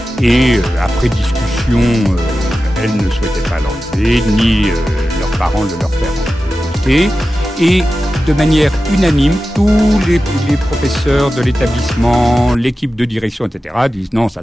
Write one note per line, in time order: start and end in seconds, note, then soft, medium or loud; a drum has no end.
0.00 2.96 C3 medium
0.00 1.10 A3 medium
0.00 2.96 B4 medium
0.06 closed hi-hat soft
0.06 tambourine medium
0.18 kick loud
0.18 closed hi-hat medium
0.18 tambourine medium
0.30 0.63 A1 loud
0.30 0.62 C4 loud
0.30 0.62 E4 medium
0.30 0.62 A4 medium
0.30 0.62 B4 medium
0.30 0.62 E5 loud
0.30 cross-stick medium
0.30 closed hi-hat soft
0.30 tambourine soft
0.42 open hi-hat loud
0.53 cross-stick medium
0.53 closed hi-hat soft
0.53 tambourine medium
0.65 0.86 A1 loud
0.65 0.79 C4 medium
0.65 0.79 E4 medium
0.65 0.79 A4 medium
0.65 0.79 B4 medium
0.65 0.79 G5 loud
0.65 kick loud
0.65 clap loud
0.65 closed hi-hat medium
0.65 tambourine medium
0.77 closed hi-hat soft
0.77 tambourine soft
0.88 1.09 A1 loud
0.88 1.02 C4 medium
0.88 1.02 E4 medium
0.88 1.02 A4 medium
0.88 1.02 B4 medium
0.88 1.02 E5 medium
0.88 open hi-hat medium
1.00 closed hi-hat soft
1.00 tambourine medium
1.12 1.33 A1 loud
1.12 2.98 G3 medium
1.12 1.26 C4 loud
1.12 1.26 E4 medium
1.12 1.26 A4 medium
1.12 1.26 B4 medium
1.12 1.26 E5 loud
1.12 kick loud
1.12 closed hi-hat medium
1.12 tambourine medium
1.23 cross-stick medium
1.23 clap soft
1.23 closed hi-hat soft
1.23 tambourine soft
1.35 1.68 A1 medium
1.35 1.68 C4 medium
1.35 1.68 E4 medium
1.35 1.68 A4 medium
1.35 1.68 B4 medium
1.35 1.68 E5 loud
1.35 open hi-hat loud
1.47 closed hi-hat soft
1.47 tambourine medium
1.59 kick loud
1.59 clap loud
1.59 closed hi-hat medium
1.59 tambourine medium
1.70 1.82 A1 loud
1.70 1.84 C4 medium
1.70 1.84 E4 medium
1.70 1.84 A4 medium
1.70 1.84 B4 medium
1.70 1.84 E5 medium
1.70 closed hi-hat soft
1.70 tambourine soft
1.82 open hi-hat loud
1.94 closed hi-hat soft
1.94 tambourine medium
2.06 kick loud
2.06 closed hi-hat medium
2.06 tambourine medium
2.17 2.50 A1 loud
2.17 2.50 C4 loud
2.17 2.50 E4 medium
2.17 2.50 A4 medium
2.17 2.50 B4 medium
2.17 2.50 E5 loud
2.17 closed hi-hat soft
2.17 tambourine soft
2.29 cross-stick medium
2.29 open hi-hat loud
2.41 closed hi-hat soft
2.41 tambourine medium
2.52 2.74 A1 loud
2.52 2.66 C4 medium
2.52 2.66 E4 medium
2.52 2.67 A4 medium
2.52 2.66 B4 medium
2.52 2.66 G5 loud
2.52 2.67 G5 loud
2.52 kick loud
2.52 clap loud
2.52 closed hi-hat medium
2.52 tambourine medium
2.64 closed hi-hat soft
2.64 tambourine soft
2.76 2.97 A2 loud
2.76 2.90 C4 medium
2.76 2.90 E4 medium
2.76 2.90 A4 medium
2.76 2.90 B4 medium
2.76 2.90 E5 medium
2.76 cross-stick medium
2.76 open hi-hat medium
2.88 closed hi-hat soft
2.88 tambourine medium
2.99 3.20 E1 loud
2.99 6.71 E3 medium
2.99 3.13 E4 loud
2.99 6.71 E4 medium
2.99 3.13 A4 medium
2.99 6.71 A4 medium
2.99 3.13 B4 loud
2.99 10.45 B4 medium
2.99 3.13 B4 loud
2.99 kick loud
2.99 closed hi-hat medium
2.99 tambourine medium
3.11 cross-stick medium
3.11 closed hi-hat soft
3.11 tambourine soft
3.23 3.56 E1 loud
3.23 3.55 E4 medium
3.23 3.55 A4 medium
3.23 3.55 B4 loud
3.23 open hi-hat loud
3.34 closed hi-hat soft
3.34 tambourine medium
3.46 kick loud
3.46 clap loud
3.46 closed hi-hat medium
3.46 tambourine medium
3.58 3.70 E1 loud
3.58 3.72 E4 medium
3.58 3.72 A4 medium
3.58 3.72 B4 medium
3.58 closed hi-hat soft
3.58 tambourine soft
3.70 open hi-hat loud
3.81 closed hi-hat soft
3.81 tambourine medium
3.93 kick loud
3.93 closed hi-hat medium
3.93 tambourine medium
4.05 4.38 E1 medium
4.05 4.37 E4 loud
4.05 4.37 A4 medium
4.05 4.37 B4 loud
4.05 cross-stick medium
4.05 closed hi-hat soft
4.05 tambourine soft
4.17 open hi-hat loud
4.28 cross-stick medium
4.28 tambourine medium
4.40 4.61 E1 loud
4.40 4.54 E4 medium
4.40 4.54 A4 medium
4.40 4.54 D5 loud
4.40 kick loud
4.40 clap loud
4.40 closed hi-hat medium
4.40 tambourine medium
4.52 closed hi-hat soft
4.52 tambourine soft
4.63 4.84 E1 loud
4.63 4.77 E4 medium
4.63 4.77 A4 medium
4.63 4.77 B4 medium
4.63 open hi-hat medium
4.75 closed hi-hat soft
4.75 tambourine medium
4.87 5.08 E1 loud
4.87 5.01 E4 loud
4.87 5.01 A4 medium
4.87 5.01 B4 loud
4.87 kick loud
4.87 closed hi-hat medium
4.87 tambourine medium
4.98 cross-stick medium
4.98 clap soft
4.98 closed hi-hat soft
4.98 tambourine soft
5.10 5.43 E1 medium
5.10 5.43 E4 medium
5.10 5.43 A4 medium
5.10 5.43 B4 loud
5.10 5.43 B4 medium
5.10 open hi-hat loud
5.22 closed hi-hat soft
5.22 tambourine medium
5.34 kick loud
5.34 clap loud
5.34 closed hi-hat medium
5.34 tambourine medium
5.45 5.57 E1 loud
5.45 5.59 E4 medium
5.45 5.59 A4 medium
5.45 5.59 B4 medium
5.45 closed hi-hat soft
5.45 tambourine soft
5.57 open hi-hat loud
5.69 closed hi-hat soft
5.69 tambourine medium
5.81 kick loud
5.81 closed hi-hat medium
5.81 tambourine medium
5.92 6.25 E1 loud
5.92 6.25 E4 loud
5.92 6.25 A4 medium
5.92 6.25 B4 loud
5.92 closed hi-hat soft
5.92 tambourine soft
6.04 cross-stick medium
6.04 open hi-hat loud
6.16 closed hi-hat soft
6.16 tambourine medium
6.27 6.49 E2 loud
6.27 6.41 E4 medium
6.27 6.41 A4 medium
6.27 6.41 D5 loud
6.27 kick loud
6.27 clap loud
6.27 closed hi-hat medium
6.27 tambourine medium
6.39 closed hi-hat soft
6.39 tambourine soft
6.51 6.72 E2 loud
6.51 6.65 E4 medium
6.51 6.65 A4 medium
6.51 6.65 B4 loud
6.51 6.65 B4 medium
6.51 cross-stick medium
6.51 open hi-hat medium
6.63 closed hi-hat soft
6.63 tambourine medium
6.74 6.95 G1 loud
6.74 10.46 G3 medium
6.74 6.88 D4 loud
6.74 10.46 D4 medium
6.74 6.88 F4 medium
6.74 10.46 F4 medium
6.74 6.88 G4 medium
6.74 6.88 B4 medium
6.74 6.88 F5 loud
6.74 kick loud
6.74 closed hi-hat medium
6.74 ride medium
6.74 tambourine medium
6.86 cross-stick medium
6.86 closed hi-hat soft
6.86 tambourine soft
6.98 7.31 G1 loud
6.98 7.30 D4 medium
6.98 7.30 F4 medium
6.98 7.30 G4 medium
6.98 7.30 B4 medium
6.98 7.30 F5 loud
6.98 open hi-hat loud
6.98 ride medium
7.10 closed hi-hat soft
7.10 tambourine medium
7.21 kick loud
7.21 clap loud
7.21 closed hi-hat medium
7.21 ride medium
7.21 tambourine medium
7.33 7.45 G1 loud
7.33 7.47 D4 medium
7.33 7.47 F4 medium
7.33 7.47 G4 medium
7.33 7.47 B4 medium
7.33 7.47 F5 medium
7.33 closed hi-hat soft
7.33 tambourine soft
7.45 open hi-hat medium
7.45 ride medium
7.56 closed hi-hat soft
7.56 tambourine medium
7.68 kick loud
7.68 closed hi-hat medium
7.68 ride medium
7.68 tambourine medium
7.80 8.13 G1 loud
7.80 8.12 D4 loud
7.80 8.12 F4 medium
7.80 8.12 G4 medium
7.80 8.12 B4 medium
7.80 8.12 F5 loud
7.80 cross-stick medium
7.80 closed hi-hat soft
7.80 tambourine soft
7.92 open hi-hat loud
7.92 ride medium
8.03 cross-stick medium
8.03 closed hi-hat soft
8.03 tambourine medium
8.15 8.36 G1 loud
8.15 8.29 D4 medium
8.15 8.29 F4 medium
8.15 8.29 G4 medium
8.15 8.29 B4 medium
8.15 8.29 G5 loud
8.15 kick loud
8.15 clap loud
8.15 closed hi-hat medium
8.15 ride medium
8.15 tambourine medium
8.27 closed hi-hat soft
8.27 tambourine soft
8.38 8.59 G1 medium
8.38 8.52 D4 medium
8.38 8.52 F4 medium
8.38 8.52 G4 medium
8.38 8.52 B4 medium
8.38 8.52 F5 medium
8.38 open hi-hat medium
8.38 ride medium
8.50 closed hi-hat soft
8.50 tambourine medium
8.62 8.83 G1 loud
8.62 8.76 D4 loud
8.62 8.76 F4 medium
8.62 8.76 G4 medium
8.62 8.76 B4 medium
8.62 8.76 F5 loud
8.62 kick loud
8.62 closed hi-hat medium
8.62 ride medium
8.62 tambourine medium
8.73 cross-stick medium
8.73 clap soft
8.73 closed hi-hat soft
8.73 tambourine soft
8.85 9.18 G1 loud
8.85 9.18 D4 medium
8.85 9.18 F4 medium
8.85 9.18 G4 medium
8.85 9.18 B4 medium
8.85 9.18 F5 loud
8.85 open hi-hat loud
8.85 ride medium
8.97 closed hi-hat soft
8.97 tambourine medium
9.09 kick loud
9.09 clap loud
9.09 closed hi-hat medium
9.09 ride medium
9.09 tambourine medium
9.20 9.32 G1 loud
9.20 9.35 D4 medium
9.20 9.34 F4 medium
9.20 9.34 G4 medium
9.20 9.34 B4 medium
9.20 9.34 F5 medium
9.20 9.34 F5 loud
9.20 closed hi-hat soft
9.20 tambourine soft
9.32 open hi-hat medium
9.32 ride medium
9.44 closed hi-hat soft
9.44 tambourine medium
9.56 kick loud
9.56 closed hi-hat medium
9.56 ride medium
9.56 tambourine medium
9.67 10.00 G1 loud
9.67 10.00 D4 medium
9.67 10.00 F4 medium
9.67 10.00 G4 medium
9.67 10.00 B4 medium
9.67 10.00 F5 loud
9.67 closed hi-hat soft
9.67 tambourine soft
9.79 cross-stick medium
9.79 open hi-hat loud
9.79 ride medium
9.91 closed hi-hat soft
9.91 tambourine medium
10.02 10.24 G2 loud
10.02 10.16 D4 medium
10.02 10.16 F4 medium
10.02 10.16 G4 medium
10.02 10.16 B4 medium
10.02 10.16 G5 loud
10.02 10.17 G5 loud
10.02 kick loud
10.02 clap loud
10.02 closed hi-hat medium
10.02 ride medium
10.02 tambourine medium
10.14 closed hi-hat soft
10.14 tambourine soft
10.26 10.47 G2 loud
10.26 10.40 D4 medium
10.26 10.40 F4 medium
10.26 10.40 G4 medium
10.26 10.40 B4 medium
10.26 10.40 F5 loud
10.26 10.40 F5 medium
10.26 cross-stick medium
10.26 open hi-hat medium
10.26 ride medium
10.38 closed hi-hat soft
10.38 tambourine medium
10.49 10.70 D2 medium
10.49 12.55 D3 medium
10.49 12.55 F3 medium
10.49 12.55 A3 medium
10.49 10.63 D4 loud
10.49 10.63 E4 medium
10.49 10.63 F4 medium
10.49 10.63 A4 medium
10.49 10.63 E5 loud
10.49 12.35 E5 medium
10.49 kick loud
10.49 closed hi-hat medium
10.49 ride medium
10.49 tambourine medium
10.61 cross-stick medium
10.61 closed hi-hat soft
10.61 tambourine soft
10.73 11.06 D2 loud
10.73 11.05 D4 medium
10.73 11.05 E4 medium
10.73 11.05 F4 medium
10.73 11.05 A4 medium
10.73 11.05 E5 loud
10.73 open hi-hat loud
10.73 ride medium
10.85 closed hi-hat soft
10.85 tambourine medium
10.96 kick loud
10.96 clap loud
10.96 closed hi-hat medium
10.96 ride medium
10.96 tambourine medium
11.08 11.20 D2 loud
11.08 11.22 D4 medium
11.08 11.22 E4 medium
11.08 11.22 F4 medium
11.08 11.22 A4 medium
11.08 11.22 E5 loud
11.08 11.22 E5 medium
11.08 closed hi-hat soft
11.08 tambourine soft
11.20 open hi-hat medium
11.20 ride medium
11.31 closed hi-hat soft
11.31 tambourine medium
11.43 kick loud
11.43 closed hi-hat medium
11.43 ride medium
11.43 tambourine medium
11.55 11.88 D2 loud
11.55 11.87 D4 medium
11.55 11.87 E4 medium
11.55 11.87 F4 medium
11.55 11.87 A4 medium
11.55 11.87 E5 loud
11.55 cross-stick medium
11.55 closed hi-hat soft
11.55 tambourine soft
11.67 open hi-hat loud
11.67 ride medium
11.78 cross-stick medium
11.78 closed hi-hat soft
11.78 tambourine medium
11.90 12.11 D2 loud
11.90 12.04 D4 medium
11.90 12.04 E4 medium
11.90 12.04 F4 medium
11.90 12.04 A4 medium
11.90 12.04 F5 loud
11.90 kick loud
11.90 clap loud
11.90 closed hi-hat medium
11.90 ride medium
11.90 tambourine medium
12.02 closed hi-hat soft
12.02 tambourine soft
12.13 12.34 D2 medium
12.13 12.27 D4 medium
12.13 12.27 E4 medium
12.13 12.27 F4 medium
12.13 12.27 A4 medium
12.13 12.27 E5 medium
12.13 open hi-hat medium
12.13 ride medium
12.25 closed hi-hat soft
12.25 tambourine medium
12.37 12.55 D2 medium
12.37 12.51 D4 loud
12.37 12.55 D4 medium
12.37 12.51 E4 medium
12.37 12.51 F4 medium
12.37 12.51 A4 medium
12.37 12.51 E5 loud
12.37 kick loud
12.37 closed hi-hat medium
12.37 ride medium
12.37 tambourine medium
12.48 cross-stick medium
12.48 clap soft
12.48 closed hi-hat soft
12.48 tambourine soft